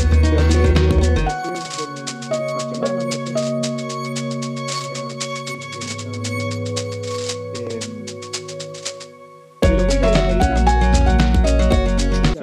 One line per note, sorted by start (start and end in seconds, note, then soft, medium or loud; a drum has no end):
0.00 1.16 D#2 loud
0.00 1.26 D#3 medium
0.00 0.10 B3 medium
0.00 1.24 B3 medium
0.00 1.26 F#4 medium
0.00 1.26 B4 medium
0.00 1.27 C#5 medium
0.00 1.27 C#6 medium
0.11 0.22 D#3 medium
0.11 mid tom medium
0.11 shaker soft
0.23 0.37 D#4 medium
0.23 shaker soft
0.38 0.49 D#3 medium
0.38 snare soft
0.38 shaker soft
0.46 0.63 B3 medium
0.46 snare soft
0.51 shaker medium
0.55 snare soft
0.64 0.74 D#3 medium
0.64 kick medium
0.64 shaker soft
0.75 1.00 D#3 medium
0.75 snare loud
0.75 shaker soft
0.91 kick loud
0.91 shaker soft
1.01 1.15 B3 medium
1.01 shaker medium
1.16 1.26 F#1 medium
1.16 1.27 D#3 loud
1.16 shaker soft
1.26 5.42 C#3 medium
1.26 5.42 A#3 medium
1.26 5.42 F#4 medium
1.26 5.42 A#4 medium
1.26 9.11 C#5 medium
1.26 2.28 F#5 medium
1.26 9.11 C#6 medium
1.26 shaker soft
1.44 shaker soft
1.55 shaker soft
1.60 shaker soft
1.64 shaker soft
1.70 shaker soft
1.73 shaker medium
1.78 shaker medium
1.82 shaker soft
1.96 shaker soft
2.07 shaker medium
2.22 shaker soft
2.31 2.86 D#5 medium
2.31 shaker soft
2.48 shaker soft
2.59 shaker medium
2.74 shaker soft
2.83 3.32 C#5 medium
2.83 shaker soft
3.00 shaker soft
3.11 shaker medium
3.26 shaker soft
3.35 5.15 D#5 medium
3.35 shaker soft
3.42 shaker soft
3.45 shaker soft
3.46 shaker soft
3.63 shaker medium
3.78 shaker soft
3.90 shaker soft
4.04 shaker soft
4.16 shaker medium
4.31 shaker soft
4.42 shaker soft
4.56 shaker soft
4.68 shaker medium
4.71 shaker medium
4.74 shaker soft
4.77 shaker soft
4.80 shaker soft
4.83 shaker soft
4.95 shaker soft
5.09 shaker soft
5.21 shaker medium
5.35 shaker soft
5.45 7.52 G#2 medium
5.45 7.52 E3 medium
5.45 9.07 B3 medium
5.45 7.52 G#4 medium
5.45 9.07 B4 medium
5.45 shaker soft
5.61 shaker soft
5.72 shaker soft
5.81 shaker soft
5.87 shaker soft
5.90 shaker medium
5.99 shaker soft
6.13 shaker soft
6.24 shaker medium
6.39 shaker soft
6.51 shaker soft
6.65 shaker soft
6.77 shaker medium
6.92 shaker soft
7.03 shaker soft
7.07 shaker soft
7.10 shaker soft
7.14 shaker soft
7.18 shaker soft
7.20 shaker soft
7.23 shaker soft
7.26 shaker soft
7.29 shaker medium
7.54 9.09 D#3 medium
7.54 9.09 F#4 medium
7.54 shaker soft
7.70 shaker soft
7.81 shaker medium
8.07 shaker soft
8.22 shaker soft
8.34 shaker medium
8.48 shaker soft
8.60 shaker soft
8.74 shaker soft
8.77 shaker soft
8.82 shaker soft
8.86 shaker medium
9.00 shaker soft
9.62 10.38 F#1 medium
9.62 12.34 C#3 medium
9.62 9.88 F#3 medium
9.62 12.34 A#3 medium
9.62 12.34 F#4 medium
9.62 12.34 A#4 medium
9.62 10.05 C#5 loud
9.62 kick loud
9.62 shaker soft
9.79 shaker soft
9.88 10.02 C#4 medium
9.88 shaker medium
10.03 10.14 F#3 medium
10.03 10.38 E5 loud
10.03 shaker soft
10.07 shaker soft
10.12 10.28 F#4 medium
10.12 snare medium
10.12 shaker soft
10.16 shaker soft
10.29 10.40 F#3 medium
10.29 shaker soft
10.40 11.69 A#1 loud
10.40 10.54 C#4 medium
10.40 10.67 F#5 medium
10.40 kick medium
10.40 shaker medium
10.55 10.66 F#3 medium
10.55 shaker soft
10.66 10.80 F#4 medium
10.66 11.05 G#5 loud
10.66 shaker soft
10.81 10.92 F#3 medium
10.81 shaker soft
10.92 11.06 C#4 medium
10.92 mid tom medium
10.92 shaker medium
10.98 mid tom soft
11.01 mid tom soft
11.05 11.17 F#3 medium
11.05 11.46 F#5 loud
11.05 mid tom soft
11.08 mid tom soft
11.08 shaker soft
11.11 mid tom soft
11.14 mid tom soft
11.17 11.44 F#3 medium
11.17 snare medium
11.17 mid tom soft
11.17 shaker soft
11.35 kick loud
11.35 shaker soft
11.44 11.58 C#4 medium
11.44 11.72 D#5 medium
11.44 shaker medium
11.59 11.71 F#3 loud
11.59 shaker soft
11.70 12.34 F#1 loud
11.70 11.84 F#4 loud
11.70 12.34 C#5 medium
11.70 kick loud
11.70 shaker soft
11.86 11.96 F#3 medium
11.86 shaker soft
11.97 12.11 C#4 medium
11.97 shaker medium
12.12 12.22 F#3 medium
12.12 shaker soft
12.23 12.34 F#4 medium
12.23 snare loud
12.23 shaker soft